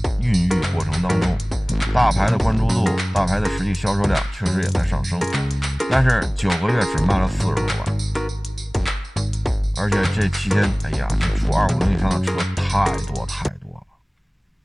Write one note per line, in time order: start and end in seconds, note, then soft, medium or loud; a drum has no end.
0.00 0.62 G#1 medium
0.04 kick loud
0.04 tambourine medium
0.22 tambourine soft
0.34 tambourine medium
0.51 0.62 B3 medium
0.51 0.62 D#4 medium
0.51 0.62 F#4 medium
0.51 0.62 A#4 loud
0.51 closed hi-hat medium
0.51 tambourine soft
0.63 1.07 F#1 loud
0.63 clap loud
0.63 tambourine medium
0.80 closed hi-hat medium
0.80 tambourine soft
0.93 clap medium
0.93 tambourine loud
1.09 1.66 G#1 loud
1.09 1.21 B3 medium
1.09 1.21 D#4 medium
1.09 1.20 F#4 medium
1.09 1.20 A#4 loud
1.09 closed hi-hat medium
1.09 tambourine soft
1.22 kick loud
1.22 clap medium
1.22 tambourine medium
1.40 closed hi-hat medium
1.40 tambourine soft
1.51 kick medium
1.51 tambourine medium
1.69 2.25 G#1 medium
1.69 closed hi-hat medium
1.69 tambourine soft
1.81 clap loud
1.81 tambourine soft
1.99 tambourine soft
2.11 tambourine loud
2.28 2.38 B1 loud
2.28 closed hi-hat medium
2.28 tambourine soft
2.40 2.67 F#1 loud
2.40 kick loud
2.40 tambourine medium
2.57 tambourine soft
2.69 3.13 F#2 medium
2.69 tambourine loud
2.86 2.97 C#4 medium
2.86 2.97 F4 medium
2.86 2.97 G#4 medium
2.86 2.97 A#4 loud
2.86 closed hi-hat medium
2.86 tambourine soft
2.99 clap loud
2.99 tambourine medium
3.16 4.02 F#1 loud
3.16 closed hi-hat medium
3.16 tambourine soft
3.27 tambourine medium
3.45 3.56 C#4 medium
3.45 3.56 F4 medium
3.45 3.56 G#4 medium
3.45 3.56 A#4 medium
3.45 snare soft
3.45 closed hi-hat medium
3.45 tambourine soft
3.58 tambourine soft
3.75 closed hi-hat medium
3.75 tambourine soft
3.86 tambourine loud
4.04 4.14 C#2 loud
4.04 kick loud
4.04 closed hi-hat medium
4.04 tambourine soft
4.16 clap loud
4.16 tambourine medium
4.33 tambourine soft
4.46 5.32 F#2 medium
4.46 tambourine loud
4.63 closed hi-hat medium
4.63 tambourine soft
4.66 closed hi-hat medium
4.69 closed hi-hat soft
4.72 closed hi-hat soft
4.75 kick loud
4.75 closed hi-hat soft
4.75 tambourine medium
4.79 closed hi-hat soft
4.83 closed hi-hat soft
4.88 closed hi-hat soft
4.88 tambourine soft
5.04 tambourine medium
5.21 5.32 C#4 medium
5.21 5.32 F4 medium
5.21 5.32 G#4 medium
5.21 5.32 A#4 loud
5.21 closed hi-hat medium
5.21 tambourine soft
5.24 closed hi-hat soft
5.28 closed hi-hat soft
5.30 5.78 C#2 loud
5.30 clap loud
5.30 closed hi-hat soft
5.30 tambourine medium
5.51 closed hi-hat soft
5.51 tambourine soft
5.63 clap medium
5.63 tambourine medium
5.80 5.91 C#4 medium
5.80 5.91 F4 medium
5.80 5.91 G#4 medium
5.80 5.91 A#4 loud
5.80 snare soft
5.80 closed hi-hat medium
5.80 tambourine soft
5.92 kick loud
5.92 clap medium
5.92 tambourine medium
6.09 closed hi-hat medium
6.09 tambourine soft
6.22 kick medium
6.22 tambourine medium
6.39 closed hi-hat medium
6.39 tambourine soft
6.51 clap loud
6.51 tambourine medium
6.69 6.79 C#4 medium
6.69 6.79 F4 medium
6.69 6.79 G#4 medium
6.69 6.79 A#4 medium
6.69 tambourine soft
6.81 7.03 C#4 medium
6.81 7.03 F4 medium
6.81 7.03 G#4 medium
6.81 7.03 A#4 loud
6.81 tambourine loud
6.98 7.08 F#1 medium
6.98 closed hi-hat medium
6.98 tambourine soft
7.10 7.38 G#1 loud
7.10 kick loud
7.10 tambourine medium
7.27 tambourine soft
7.40 7.84 G#1 medium
7.40 tambourine medium
7.57 7.68 B3 medium
7.57 7.68 D#4 medium
7.57 7.68 F#4 medium
7.57 7.68 A#4 medium
7.57 closed hi-hat medium
7.57 tambourine soft
7.69 clap loud
7.69 tambourine medium
7.86 8.72 G#1 loud
7.86 closed hi-hat soft
7.86 tambourine soft
7.99 tambourine medium
8.15 8.26 B3 medium
8.15 8.26 D#4 medium
8.15 8.26 F#4 medium
8.15 8.26 A#4 medium
8.15 snare soft
8.15 closed hi-hat medium
8.15 tambourine soft
8.29 tambourine soft
8.45 closed hi-hat medium
8.45 tambourine soft
8.58 tambourine medium
8.75 8.85 F#1 loud
8.75 kick loud
8.75 closed hi-hat medium
8.75 tambourine soft
8.86 clap loud
8.86 tambourine medium
9.05 tambourine soft
9.16 10.03 G#1 loud
9.16 tambourine medium
9.33 closed hi-hat medium
9.33 tambourine soft
9.46 kick loud
9.46 tambourine medium
9.63 tambourine soft
9.76 tambourine medium
9.92 10.03 B3 medium
9.92 10.03 D#4 medium
9.92 10.03 F#4 medium
9.92 10.03 A#4 loud
9.92 closed hi-hat medium
9.92 tambourine soft
10.04 10.49 F#1 loud
10.04 clap loud
10.04 tambourine medium
10.21 closed hi-hat soft
10.21 tambourine soft
10.34 clap medium
10.34 tambourine medium
10.51 11.08 G#1 loud
10.51 10.62 B3 medium
10.51 10.62 D#4 medium
10.51 10.62 F#4 medium
10.51 10.62 A#4 medium
10.51 closed hi-hat medium
10.51 tambourine soft
10.63 kick loud
10.63 clap medium
10.63 tambourine soft
10.80 closed hi-hat soft
10.80 tambourine soft
10.93 kick medium
10.93 tambourine medium
11.10 11.66 G#1 loud
11.10 closed hi-hat medium
11.10 tambourine soft
11.22 clap loud
11.22 tambourine soft
11.40 tambourine soft
11.52 tambourine medium
11.69 11.79 B1 loud
11.69 closed hi-hat medium
11.69 tambourine soft
11.81 12.08 F#1 medium
11.81 kick loud
11.81 tambourine medium
11.98 tambourine soft
12.11 12.54 F#2 medium
12.11 tambourine medium
12.27 12.38 C#4 medium
12.27 12.38 F4 medium
12.27 12.38 G#4 medium
12.27 12.38 A#4 loud
12.27 closed hi-hat medium
12.27 tambourine soft
12.39 clap loud
12.39 tambourine soft
12.57 13.43 F#1 loud
12.57 closed hi-hat soft
12.57 tambourine soft
12.70 tambourine medium
12.86 12.97 C#4 medium
12.86 12.97 F4 medium
12.86 12.97 G#4 medium
12.86 12.97 A#4 medium
12.86 snare soft
12.86 closed hi-hat medium
12.86 tambourine soft
12.89 closed hi-hat soft
12.94 closed hi-hat soft
12.98 closed hi-hat soft
12.98 tambourine soft
13.04 closed hi-hat soft
13.08 closed hi-hat soft
13.16 closed hi-hat medium
13.16 tambourine soft
13.29 tambourine medium
13.45 13.48 C#2 loud
13.45 closed hi-hat medium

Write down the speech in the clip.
孕育过程当中，大牌的关注度、大牌的实际销售量确实也在上升，但是九个月只卖了四十多万。而且这期间，哎呀，这出二五零以上的车太多太多了。